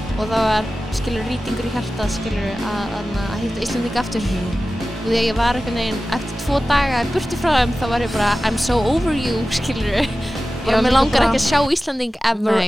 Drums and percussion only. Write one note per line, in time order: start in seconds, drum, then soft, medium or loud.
0.09 kick loud
0.23 snare soft
0.37 snare loud
0.37 open hi-hat medium
0.92 kick loud
0.92 open hi-hat medium
1.47 snare loud
1.47 open hi-hat medium
2.03 kick loud
2.03 crash loud
2.31 kick medium
2.45 snare soft
2.59 snare loud
2.59 open hi-hat medium
2.73 snare soft
3.14 kick loud
3.14 open hi-hat medium
3.69 snare loud
3.69 open hi-hat medium
4.25 kick loud
4.25 open hi-hat medium
4.53 kick loud
4.67 snare soft
4.80 snare loud
4.80 open hi-hat medium
4.94 snare soft
5.36 kick loud
5.36 open hi-hat medium
5.91 snare loud
5.91 open hi-hat medium
6.47 kick loud
6.47 open hi-hat medium
6.75 kick loud
6.89 snare soft
7.03 snare loud
7.03 open hi-hat medium
7.58 kick loud
7.58 open hi-hat medium
8.14 snare loud
8.14 open hi-hat medium
8.70 kick loud
8.70 open hi-hat medium
8.97 kick loud
9.12 snare soft
9.25 snare loud
9.25 open hi-hat medium
9.80 kick loud
9.80 open hi-hat medium
10.35 snare loud
10.35 open hi-hat medium
10.90 kick loud
10.90 crash loud
11.18 kick loud
11.45 snare loud
11.45 open hi-hat medium
11.59 snare soft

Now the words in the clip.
og það var skilur rýtingur í hjartað skilur að, að, að hitta Íslandinga aftur Mhm. Og þegar ég var einhvern veginn eftir tvo daga í burtu frá þeim þá var ég bara I'm so over you skilur bara mér langar bara- ekki að sjá Íslanding ever Nei.